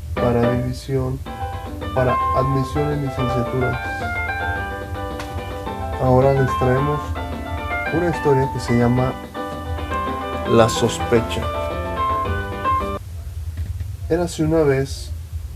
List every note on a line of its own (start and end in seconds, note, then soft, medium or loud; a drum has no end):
0.16 0.27 G2 medium
0.16 0.25 G3 medium
0.16 0.25 B3 medium
0.16 0.25 D4 loud
0.16 0.25 G4 loud
0.16 0.25 B4 medium
0.16 0.26 D5 medium
0.16 0.26 D5 loud
0.16 pandeiro medium
0.42 0.54 G2 loud
0.42 0.52 G3 medium
0.42 0.52 B3 medium
0.42 0.52 D4 medium
0.42 0.52 G4 medium
0.42 0.52 B4 medium
0.42 0.52 D5 medium
0.42 pandeiro medium
1.25 1.78 C3 medium
1.25 1.39 E4 soft
1.25 1.39 B4 medium
1.25 1.39 C5 medium
1.25 1.39 G5 medium
1.25 pandeiro medium
1.40 1.52 B4 soft
1.40 1.52 C5 soft
1.40 1.53 G5 soft
1.40 pandeiro soft
1.52 1.64 E4 soft
1.52 1.65 B4 medium
1.52 1.65 C5 soft
1.52 1.65 G5 medium
1.52 pandeiro soft
1.65 1.90 E3 soft
1.65 1.90 B3 soft
1.65 1.90 D4 soft
1.65 muted cavaquinho stroke soft
1.65 pandeiro medium
1.81 2.33 G2 medium
1.81 1.95 D5 medium
1.81 pandeiro medium
1.96 2.18 E3 soft
1.96 2.19 B3 soft
1.96 2.19 D4 soft
1.96 2.08 B4 soft
1.96 2.08 B4 medium
1.96 2.07 C5 soft
1.96 2.08 G5 soft
1.96 pandeiro soft
2.08 2.21 E4 soft
2.08 2.20 B4 soft
2.08 2.21 C5 soft
2.08 2.73 C5 medium
2.08 2.19 G5 soft
2.08 pandeiro soft
2.20 2.44 C4 medium
2.20 2.45 G4 medium
2.20 2.45 B4 medium
2.20 2.35 B4 soft
2.20 2.35 C5 soft
2.20 2.34 G5 medium
2.20 pandeiro medium
2.36 2.88 A3 medium
2.36 2.49 A4 soft
2.36 2.49 C5 medium
2.36 2.49 E5 medium
2.36 2.49 G5 medium
2.36 pandeiro medium
2.50 2.73 C4 soft
2.50 2.74 G4 soft
2.50 2.74 B4 medium
2.50 2.62 C5 soft
2.50 2.62 E5 soft
2.50 2.62 G5 soft
2.50 pandeiro soft
2.63 muted cavaquinho stroke soft
2.63 pandeiro soft
2.75 3.14 C4 soft
2.75 3.14 G4 medium
2.75 3.14 B4 medium
2.75 3.04 C5 soft
2.75 3.15 E5 medium
2.75 3.03 E5 soft
2.75 3.03 G5 medium
2.75 pandeiro medium
2.91 3.43 E3 medium
2.91 pandeiro medium
3.06 3.17 C5 soft
3.06 3.17 E5 soft
3.06 3.17 G5 soft
3.06 pandeiro soft
3.17 3.34 C4 soft
3.17 3.34 G4 soft
3.17 3.31 A4 soft
3.17 3.35 B4 soft
3.17 3.29 C5 medium
3.17 3.57 D5 medium
3.17 3.29 E5 soft
3.17 3.28 G5 medium
3.17 pandeiro soft
3.29 3.44 C5 soft
3.29 3.44 E5 soft
3.29 3.43 G5 soft
3.29 pandeiro medium
3.45 3.98 A3 medium
3.45 3.72 D4 soft
3.45 3.59 D4 medium
3.45 3.72 F4 soft
3.45 3.59 A4 medium
3.45 3.72 C5 soft
3.45 3.59 C5 medium
3.45 3.59 F5 medium
3.45 pandeiro medium
3.60 3.71 A4 soft
3.60 3.71 C5 soft
3.60 3.72 F5 soft
3.60 3.73 F5 medium
3.60 pandeiro soft
3.71 3.84 D4 medium
3.71 3.84 A4 medium
3.71 3.84 C5 medium
3.71 3.84 F5 medium
3.71 3.99 G5 medium
3.71 pandeiro soft
3.84 4.09 D4 medium
3.84 4.10 F4 soft
3.84 4.10 C5 medium
3.84 muted cavaquinho stroke soft
3.84 pandeiro medium
4.00 4.53 A3 medium
4.00 4.14 F5 medium
4.00 pandeiro medium
4.15 4.38 D4 soft
4.15 4.38 F4 soft
4.15 4.26 A4 soft
4.15 4.27 C5 soft
4.15 4.39 C5 soft
4.15 4.27 F5 soft
4.15 4.28 F5 medium
4.15 pandeiro soft
4.27 4.41 D4 soft
4.27 4.40 A4 soft
4.27 4.40 C5 soft
4.27 4.39 F5 soft
4.27 5.35 G5 medium
4.27 pandeiro soft
4.40 4.65 D4 medium
4.40 4.65 F4 medium
4.40 4.55 A4 soft
4.40 4.65 B4 medium
4.40 4.54 C5 soft
4.40 4.54 F5 medium
4.40 pandeiro medium
4.55 5.08 G3 medium
4.55 4.69 F4 medium
4.55 4.69 G4 medium
4.55 4.69 B4 medium
4.55 4.69 D5 medium
4.55 pandeiro medium
4.70 4.93 D4 soft
4.70 4.93 F4 soft
4.70 4.82 G4 soft
4.70 4.94 B4 medium
4.70 4.82 B4 soft
4.70 4.82 D5 soft
4.70 pandeiro soft
4.81 muted cavaquinho stroke soft
4.81 pandeiro soft
4.94 5.33 D4 soft
4.94 5.33 F4 medium
4.94 5.23 G4 soft
4.94 5.23 B4 soft
4.94 5.34 B4 medium
4.94 5.23 D5 medium
4.94 pandeiro medium
5.10 5.63 D3 medium
5.10 pandeiro medium
5.25 5.37 G4 soft
5.25 5.37 B4 soft
5.25 5.38 D5 soft
5.25 pandeiro soft
5.37 5.54 D4 soft
5.37 5.51 F4 medium
5.37 5.55 F4 soft
5.37 5.51 G4 medium
5.37 5.50 B4 medium
5.37 5.55 B4 medium
5.37 5.49 D5 medium
5.37 pandeiro soft
5.50 5.65 G4 soft
5.50 5.64 B4 soft
5.50 5.64 D5 soft
5.50 pandeiro medium
5.66 6.18 A2 medium
5.66 6.03 G3 soft
5.66 6.03 C4 soft
5.66 6.03 E4 soft
5.66 5.79 A4 medium
5.66 5.79 C5 medium
5.66 5.79 E5 medium
5.66 5.79 G5 medium
5.66 pandeiro medium
5.81 5.92 C5 soft
5.81 5.92 E5 soft
5.81 5.93 G5 soft
5.81 pandeiro soft
5.92 6.04 A4 medium
5.92 6.05 C5 medium
5.92 6.05 E5 medium
5.92 6.05 G5 medium
5.92 pandeiro soft
6.05 6.29 G3 medium
6.05 6.30 C4 soft
6.05 6.30 E4 medium
6.05 muted cavaquinho stroke soft
6.05 pandeiro medium
6.21 6.73 E3 medium
6.21 6.34 E5 medium
6.21 pandeiro medium
6.35 6.58 G3 soft
6.35 6.59 C4 soft
6.35 6.59 E4 medium
6.35 6.47 B4 medium
6.35 6.47 C5 soft
6.35 6.48 E5 soft
6.35 6.48 G5 soft
6.35 pandeiro soft
6.48 6.61 A4 soft
6.48 7.13 C5 medium
6.48 6.61 C5 soft
6.48 6.61 E5 soft
6.48 6.60 G5 soft
6.48 pandeiro soft
6.60 6.85 F3 soft
6.60 6.85 C4 medium
6.60 6.85 D4 medium
6.60 6.75 C5 soft
6.60 6.75 E5 medium
6.60 6.74 G5 medium
6.60 pandeiro medium
6.76 7.28 A2 medium
6.76 6.89 D4 medium
6.76 6.89 A4 medium
6.76 6.89 D5 medium
6.76 6.90 F5 medium
6.76 pandeiro medium
6.90 7.13 F3 soft
6.90 7.13 C4 soft
6.90 7.14 D4 medium
6.90 7.03 A4 soft
6.90 7.03 D5 soft
6.90 7.03 F5 soft
6.90 pandeiro soft
7.04 muted cavaquinho stroke soft
7.04 pandeiro soft
7.15 7.53 F3 soft
7.15 7.53 C4 medium
7.15 7.54 D4 medium
7.15 7.44 A4 soft
7.15 7.43 D5 soft
7.15 7.55 E5 medium
7.15 7.43 F5 medium
7.15 pandeiro medium
7.31 7.83 A2 medium
7.31 pandeiro medium
7.45 7.57 A4 soft
7.45 7.57 D5 soft
7.45 7.58 F5 soft
7.45 pandeiro soft
7.57 7.81 F3 soft
7.57 7.81 C4 soft
7.57 7.71 D4 medium
7.57 7.82 D4 medium
7.57 7.70 A4 soft
7.57 7.71 D5 medium
7.57 7.70 D5 medium
7.57 7.69 F5 medium
7.57 pandeiro medium
7.70 7.85 A4 soft
7.70 7.84 D5 soft
7.70 7.84 F5 soft
7.70 7.84 F5 medium
7.70 pandeiro medium
7.86 8.38 G2 medium
7.86 8.02 F3 soft
7.86 8.02 B3 soft
7.86 8.03 D4 medium
7.86 7.99 F4 medium
7.86 7.99 G4 medium
7.86 7.99 B4 medium
7.86 7.99 D5 medium
7.86 8.13 G5 medium
7.86 pandeiro medium
8.01 8.12 G4 soft
8.01 8.12 B4 soft
8.01 8.13 D5 soft
8.01 pandeiro soft
8.12 8.64 F3 medium
8.12 8.64 B3 medium
8.12 8.64 D4 medium
8.12 8.24 F4 medium
8.12 8.24 G4 medium
8.12 8.24 B4 medium
8.12 8.25 D5 medium
8.12 8.68 A5 medium
8.12 pandeiro soft
8.25 muted cavaquinho stroke soft
8.25 pandeiro medium
8.41 8.93 D3 medium
8.41 pandeiro medium
8.55 8.66 G4 soft
8.55 8.66 B4 soft
8.55 8.67 D5 soft
8.55 pandeiro soft
8.66 8.91 F3 soft
8.66 8.91 B3 soft
8.66 8.91 D4 soft
8.66 8.80 F4 soft
8.66 8.80 G4 soft
8.66 8.79 B4 soft
8.66 8.78 D5 soft
8.66 9.74 B5 medium
8.66 pandeiro soft
8.79 8.94 G4 soft
8.79 8.94 B4 medium
8.79 8.94 D5 medium
8.79 pandeiro medium
8.95 9.48 G2 medium
8.95 9.22 F3 soft
8.95 9.22 B3 soft
8.95 9.22 D4 medium
8.95 9.09 F4 medium
8.95 9.09 G4 medium
8.95 9.09 B4 medium
8.95 9.09 D5 medium
8.95 pandeiro medium
9.10 9.21 G4 soft
9.10 9.21 B4 soft
9.10 9.22 D5 soft
9.10 pandeiro soft
9.22 muted cavaquinho stroke soft
9.22 pandeiro soft
9.34 9.46 F3 soft
9.34 9.46 B3 soft
9.34 9.46 D4 medium
9.34 9.63 G4 soft
9.34 9.62 B4 soft
9.34 9.62 D5 medium
9.34 pandeiro medium
9.51 10.03 D3 medium
9.51 9.88 F3 soft
9.51 9.88 B3 soft
9.51 9.88 D4 soft
9.51 pandeiro medium
9.65 9.77 G4 soft
9.65 9.77 B4 soft
9.65 9.77 D5 soft
9.65 pandeiro soft
9.77 9.90 F4 medium
9.77 9.91 G4 medium
9.77 9.90 B4 medium
9.77 9.91 B4 medium
9.77 9.89 D5 medium
9.77 pandeiro medium
9.90 10.28 G3 medium
9.90 10.28 B3 soft
9.90 10.28 E4 medium
9.90 10.05 G4 soft
9.90 10.04 B4 soft
9.90 10.20 C5 medium
9.90 10.04 D5 soft
9.90 pandeiro medium
10.06 10.58 C3 soft
10.06 10.41 C3 medium
10.06 10.19 E4 medium
10.06 10.19 B4 medium
10.06 10.19 C5 medium
10.06 10.19 G5 medium
10.06 pandeiro medium
10.20 10.32 B4 soft
10.20 10.31 C5 soft
10.20 10.45 D5 medium
10.20 10.32 G5 soft
10.20 pandeiro soft
10.32 10.69 G3 medium
10.32 10.70 B3 medium
10.32 10.44 E4 medium
10.32 10.70 E4 medium
10.32 10.44 B4 medium
10.32 10.44 C5 medium
10.32 10.44 G5 medium
10.32 pandeiro medium
10.45 10.58 G3 medium
10.45 10.75 C5 medium
10.45 muted cavaquinho stroke soft
10.45 pandeiro medium
10.60 11.13 G2 soft
10.60 11.07 E3 medium
10.60 pandeiro medium
10.74 11.11 G3 soft
10.74 11.12 B3 medium
10.74 11.12 E4 medium
10.74 10.86 B4 soft
10.74 10.99 B4 medium
10.74 10.85 C5 soft
10.74 10.86 G5 soft
10.74 pandeiro soft
10.86 11.00 E4 soft
10.86 10.98 B4 soft
10.86 10.99 C5 medium
10.86 10.98 G5 soft
10.86 pandeiro medium
10.99 11.13 B4 medium
10.99 11.14 C5 soft
10.99 11.14 D5 medium
10.99 11.13 G5 medium
10.99 pandeiro medium
11.15 11.67 F3 soft
11.15 11.39 F3 medium
11.15 11.31 C4 medium
11.15 11.32 E4 medium
11.15 11.28 F4 medium
11.15 11.28 A4 medium
11.15 11.32 A4 medium
11.15 11.28 C5 medium
11.15 11.41 E5 medium
11.15 11.28 E5 medium
11.15 pandeiro medium
11.29 11.40 A4 soft
11.29 11.41 C5 soft
11.29 11.41 E5 soft
11.29 pandeiro soft
11.41 11.68 C4 medium
11.41 11.68 E4 soft
11.41 11.69 A4 medium
11.41 11.97 D5 medium
11.41 muted cavaquinho stroke soft
11.41 pandeiro medium
11.53 11.82 A4 medium
11.53 11.82 C5 medium
11.53 11.81 E5 medium
11.53 pandeiro medium
11.70 12.22 C3 soft
11.70 11.94 F3 medium
11.70 pandeiro medium
11.84 12.21 C4 medium
11.84 12.21 E4 medium
11.84 12.21 A4 medium
11.84 11.95 A4 soft
11.84 11.96 C5 soft
11.84 11.96 E5 soft
11.84 pandeiro soft
11.95 12.09 F4 medium
11.95 12.09 A4 medium
11.95 12.08 C5 medium
11.95 12.23 C5 medium
11.95 12.08 E5 medium
11.95 pandeiro medium
12.09 12.22 D3 medium
12.09 12.24 A4 soft
12.09 12.23 C5 soft
12.09 12.23 E5 soft
12.09 pandeiro medium
12.25 12.77 G3 soft
12.25 12.60 G3 medium
12.25 12.41 D4 medium
12.25 12.38 F4 medium
12.25 12.41 F4 medium
12.25 12.38 G4 medium
12.25 12.64 B4 medium
12.25 12.41 B4 medium
12.25 12.38 B4 medium
12.25 12.38 D5 medium
12.25 pandeiro medium
12.39 12.51 G4 soft
12.39 12.52 B4 soft
12.39 12.52 D5 soft
12.39 pandeiro soft
12.51 12.89 D4 medium
12.51 12.63 F4 medium
12.51 12.89 F4 soft
12.51 12.64 G4 medium
12.51 12.89 B4 medium
12.51 12.64 B4 medium
12.51 12.64 D5 medium
12.51 pandeiro medium
12.64 12.77 D3 medium
12.64 12.78 C5 medium
12.64 muted cavaquinho stroke soft
12.64 pandeiro medium
12.80 12.97 D3 medium
12.80 12.97 G3 medium
12.80 12.97 D5 medium
12.80 pandeiro medium
12.94 12.97 D4 soft
12.94 12.97 D5 soft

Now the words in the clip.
para división, para admisión en licenciaturas. Ahora les traemos una historia que se llama La sospecha. Érase una vez